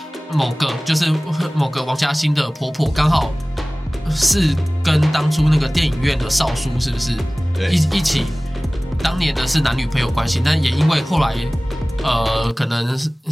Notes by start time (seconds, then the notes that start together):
Already playing: F3 C4 D#4
0.15 snare, closed hi-hat
0.33 closed hi-hat
0.43 snare
0.51 closed hi-hat
0.69 snare, closed hi-hat
0.79 snare
0.87 closed hi-hat
1.05 closed hi-hat
1.15 snare
1.23 closed hi-hat
1.41 snare, closed hi-hat
1.59 closed hi-hat
1.78 snare, closed hi-hat
1.96 closed hi-hat
2.86 F1 F3 C4 F4, kick, closed hi-hat, crash
2.96 snare
3.04 closed hi-hat
3.14 kick
3.22 snare, closed hi-hat
3.40 closed hi-hat
3.58 F1, snare, closed hi-hat
3.86 kick
3.94 snare, closed hi-hat
4.12 closed hi-hat
4.22 snare
4.30 kick, closed hi-hat
4.48 F2, closed hi-hat
4.58 snare
4.66 closed hi-hat
4.84 closed hi-hat
4.94 snare
5.02 snare, closed hi-hat
5.21 snare, closed hi-hat
5.39 F1, closed hi-hat
5.57 snare, closed hi-hat
5.75 F1, kick, closed hi-hat
5.93 snare, closed hi-hat
6.03 kick
6.11 closed hi-hat
6.21 snare
6.29 closed hi-hat
6.47 F1, snare, closed hi-hat
6.57 snare
6.65 closed hi-hat
6.75 kick
6.83 closed hi-hat
6.94 snare
7.01 closed hi-hat
7.19 kick, snare, closed hi-hat
7.38 F2, closed hi-hat
7.56 snare, closed hi-hat
7.74 closed hi-hat
7.92 F1, snare, closed hi-hat
8.10 snare, closed hi-hat
8.20 snare
8.28 closed hi-hat
8.46 closed hi-hat
8.56 snare
8.64 F1 A#4, kick, closed hi-hat
8.74 snare
8.82 closed hi-hat
8.92 kick
9.00 snare, closed hi-hat
9.18 closed hi-hat
9.36 F1, snare, closed hi-hat
9.54 closed hi-hat
9.64 kick
9.72 snare, closed hi-hat
9.90 closed hi-hat
10.01 snare
10.09 kick, closed hi-hat
10.27 F2, closed hi-hat
10.37 snare
10.45 closed hi-hat
10.63 closed hi-hat
10.73 snare
10.81 snare, closed hi-hat
10.99 snare, closed hi-hat
11.17 F1, closed hi-hat
11.35 snare, closed hi-hat
11.53 F1, kick, closed hi-hat
11.71 snare, closed hi-hat
11.81 kick
11.89 closed hi-hat
11.99 snare
12.08 closed hi-hat
12.26 F1, snare, closed hi-hat
12.36 snare
12.44 closed hi-hat